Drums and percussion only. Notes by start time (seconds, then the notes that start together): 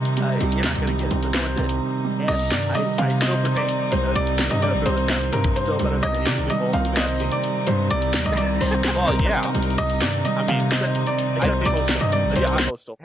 0.05 closed hi-hat
0.17 closed hi-hat
0.41 closed hi-hat
0.52 closed hi-hat
0.64 snare, clap, closed hi-hat
0.75 closed hi-hat
0.87 closed hi-hat
0.99 closed hi-hat
1.11 closed hi-hat, open hi-hat
1.23 closed hi-hat
1.34 snare, clap, closed hi-hat
1.46 closed hi-hat
1.58 closed hi-hat
1.69 closed hi-hat
2.28 closed hi-hat, crash
2.40 closed hi-hat
2.51 snare, clap, closed hi-hat
2.63 closed hi-hat
2.75 closed hi-hat
2.98 closed hi-hat
3.10 closed hi-hat
3.21 snare, clap, closed hi-hat
3.34 closed hi-hat
3.45 closed hi-hat
3.57 closed hi-hat
3.69 closed hi-hat
3.92 closed hi-hat
4.16 closed hi-hat
4.27 closed hi-hat
4.39 snare, clap, closed hi-hat
4.50 closed hi-hat
4.62 closed hi-hat
4.86 closed hi-hat
4.98 closed hi-hat
5.09 snare, clap, closed hi-hat
5.21 closed hi-hat
5.33 closed hi-hat
5.44 kick, closed hi-hat
5.56 closed hi-hat
5.79 closed hi-hat
6.03 closed hi-hat
6.15 closed hi-hat
6.26 snare, clap, closed hi-hat
6.38 closed hi-hat
6.50 closed hi-hat
6.73 closed hi-hat
6.85 closed hi-hat
6.96 snare, clap, closed hi-hat
7.09 closed hi-hat
7.20 closed hi-hat
7.32 closed hi-hat
7.44 closed hi-hat
7.67 closed hi-hat
7.90 closed hi-hat
8.02 closed hi-hat
8.14 snare, clap, closed hi-hat
8.25 closed hi-hat
8.37 closed hi-hat
8.61 open hi-hat
8.73 closed hi-hat
8.84 snare, clap, closed hi-hat
8.96 closed hi-hat
9.08 closed hi-hat
9.19 kick, closed hi-hat
9.31 closed hi-hat
9.43 closed hi-hat
9.55 closed hi-hat
9.63 closed hi-hat
9.70 closed hi-hat
9.78 closed hi-hat
9.90 closed hi-hat
10.01 snare, clap, closed hi-hat
10.13 closed hi-hat
10.25 closed hi-hat
10.48 closed hi-hat
10.60 closed hi-hat
10.71 snare, clap, closed hi-hat
10.84 closed hi-hat
10.95 closed hi-hat
11.07 closed hi-hat
11.19 closed hi-hat
11.42 closed hi-hat
11.65 closed hi-hat
11.77 closed hi-hat
11.89 snare, clap, closed hi-hat
12.00 closed hi-hat
12.12 closed hi-hat
12.36 closed hi-hat
12.47 closed hi-hat
12.59 snare, clap, closed hi-hat